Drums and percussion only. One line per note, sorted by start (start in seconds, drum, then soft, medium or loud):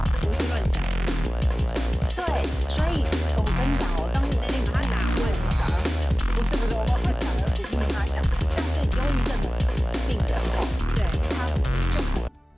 0.06 kick loud
0.06 closed hi-hat medium
0.14 cross-stick soft
0.14 snare soft
0.23 kick loud
0.23 closed hi-hat medium
0.23 shaker medium
0.32 snare medium
0.40 snare loud
0.40 closed hi-hat medium
0.48 snare soft
0.57 closed hi-hat medium
0.57 shaker medium
0.65 kick loud
0.73 closed hi-hat medium
0.82 snare soft
0.91 snare soft
0.91 closed hi-hat medium
0.91 shaker medium
0.99 snare soft
0.99 shaker soft
1.07 snare loud
1.07 closed hi-hat medium
1.16 cross-stick soft
1.16 shaker soft
1.24 closed hi-hat medium
1.24 shaker medium
1.42 kick loud
1.42 closed hi-hat medium
1.50 cross-stick soft
1.50 snare medium
1.59 kick loud
1.59 closed hi-hat medium
1.59 shaker medium
1.75 snare loud
1.75 closed hi-hat medium
1.93 kick medium
1.93 closed hi-hat medium
1.93 open hi-hat medium
1.93 shaker medium
2.02 kick loud
2.02 snare soft
2.10 closed hi-hat medium
2.10 open hi-hat medium
2.19 cross-stick medium
2.19 snare soft
2.27 closed hi-hat medium
2.27 shaker medium
2.36 cross-stick soft
2.36 snare medium
2.36 shaker soft
2.44 snare loud
2.44 closed hi-hat loud
2.44 closed hi-hat medium
2.53 kick medium
2.53 snare soft
2.53 shaker soft
2.61 closed hi-hat medium
2.61 shaker medium
2.78 kick loud
2.78 closed hi-hat loud
2.78 closed hi-hat medium
2.87 cross-stick soft
2.87 snare soft
2.95 kick loud
2.95 closed hi-hat medium
2.95 shaker medium
3.04 snare medium
3.12 snare loud
3.12 closed hi-hat medium
3.12 closed hi-hat loud
3.21 snare soft
3.29 closed hi-hat medium
3.29 shaker medium
3.38 kick loud
3.46 closed hi-hat medium
3.46 closed hi-hat loud
3.55 snare soft
3.63 snare soft
3.63 closed hi-hat medium
3.63 shaker medium
3.72 snare soft
3.72 shaker soft
3.80 snare loud
3.80 closed hi-hat loud
3.80 closed hi-hat medium
3.89 cross-stick soft
3.89 shaker soft
3.98 closed hi-hat medium
3.98 shaker medium
4.15 kick loud
4.15 closed hi-hat loud
4.15 closed hi-hat medium
4.23 cross-stick soft
4.23 snare medium
4.31 kick loud
4.31 closed hi-hat medium
4.31 shaker medium
4.49 snare loud
4.49 closed hi-hat loud
4.49 closed hi-hat medium
4.66 kick medium
4.66 closed hi-hat medium
4.66 open hi-hat medium
4.66 shaker medium
4.74 kick loud
4.74 snare soft
4.83 closed hi-hat loud
4.83 closed hi-hat medium
4.91 cross-stick medium
4.91 snare soft
5.00 snare medium
5.00 closed hi-hat medium
5.00 shaker medium
5.08 cross-stick soft
5.08 snare medium
5.08 shaker soft
5.17 snare loud
5.17 closed hi-hat medium
5.17 closed hi-hat loud
5.25 kick medium
5.25 snare soft
5.25 shaker soft
5.33 snare loud
5.33 closed hi-hat medium
5.33 shaker medium
5.43 snare soft
5.51 kick loud
5.51 closed hi-hat medium
5.51 closed hi-hat loud
5.51 crash medium
5.60 cross-stick soft
5.60 snare soft
5.68 kick loud
5.68 closed hi-hat medium
5.68 shaker medium
5.76 snare medium
5.85 snare loud
5.85 closed hi-hat medium
5.85 closed hi-hat loud
5.94 snare medium
6.02 closed hi-hat medium
6.02 shaker medium
6.11 kick loud
6.19 closed hi-hat loud
6.28 snare soft
6.36 snare soft
6.36 closed hi-hat medium
6.36 shaker medium
6.45 snare soft
6.45 shaker soft
6.53 snare loud
6.53 closed hi-hat loud
6.53 closed hi-hat medium
6.62 cross-stick medium
6.62 shaker soft
6.70 closed hi-hat medium
6.70 shaker medium
6.87 kick loud
6.87 closed hi-hat loud
6.87 closed hi-hat medium
6.96 cross-stick soft
6.96 snare medium
7.04 kick loud
7.04 closed hi-hat medium
7.04 shaker medium
7.21 snare loud
7.21 closed hi-hat loud
7.39 kick medium
7.39 closed hi-hat medium
7.39 open hi-hat medium
7.39 shaker medium
7.46 kick loud
7.46 snare soft
7.55 closed hi-hat medium
7.55 open hi-hat medium
7.64 cross-stick medium
7.64 snare soft
7.73 closed hi-hat medium
7.73 shaker medium
7.81 cross-stick medium
7.81 snare soft
7.81 shaker soft
7.90 snare loud
7.90 closed hi-hat loud
7.90 closed hi-hat medium
7.98 kick medium
7.98 snare soft
7.98 shaker soft
8.07 closed hi-hat medium
8.07 shaker medium
8.23 kick loud
8.23 closed hi-hat medium
8.32 cross-stick soft
8.32 snare soft
8.40 kick loud
8.40 closed hi-hat medium
8.40 shaker medium
8.49 snare medium
8.58 snare loud
8.58 closed hi-hat medium
8.66 snare medium
8.75 closed hi-hat medium
8.75 shaker medium
8.83 kick loud
8.91 closed hi-hat medium
9.01 snare medium
9.09 snare soft
9.09 closed hi-hat medium
9.09 shaker medium
9.17 snare soft
9.17 shaker soft
9.26 snare loud
9.26 closed hi-hat medium
9.26 closed hi-hat loud
9.35 cross-stick soft
9.35 shaker soft
9.43 closed hi-hat medium
9.43 shaker medium
9.60 kick loud
9.60 closed hi-hat medium
9.69 cross-stick soft
9.69 snare medium
9.77 kick loud
9.77 closed hi-hat medium
9.77 shaker medium
9.94 snare loud
9.94 closed hi-hat loud
9.94 closed hi-hat medium
10.11 kick medium
10.11 closed hi-hat medium
10.11 open hi-hat medium
10.11 shaker medium
10.20 kick loud
10.28 closed hi-hat medium
10.28 open hi-hat medium
10.37 cross-stick medium
10.37 snare soft
10.45 snare loud
10.45 closed hi-hat medium
10.45 shaker medium
10.54 cross-stick soft
10.54 snare medium
10.54 closed hi-hat medium
10.54 shaker soft
10.57 snare loud
10.57 closed hi-hat medium
10.62 snare loud
10.62 closed hi-hat medium
10.71 kick medium
10.71 snare soft
10.71 shaker soft
10.79 closed hi-hat medium
10.79 shaker medium
10.87 snare soft
10.96 kick loud
10.96 closed hi-hat loud
10.96 closed hi-hat medium
11.05 cross-stick soft
11.05 snare soft
11.13 kick loud
11.13 closed hi-hat medium
11.13 shaker medium
11.22 snare medium
11.31 snare loud
11.31 closed hi-hat medium
11.38 snare soft
11.48 closed hi-hat medium
11.48 shaker medium
11.56 kick loud
11.64 closed hi-hat medium
11.73 snare soft
11.82 snare soft
11.82 closed hi-hat medium
11.82 shaker medium
11.90 snare soft
11.90 shaker soft
11.99 snare loud
11.99 closed hi-hat loud
12.07 cross-stick soft
12.07 shaker soft
12.16 closed hi-hat medium
12.16 shaker medium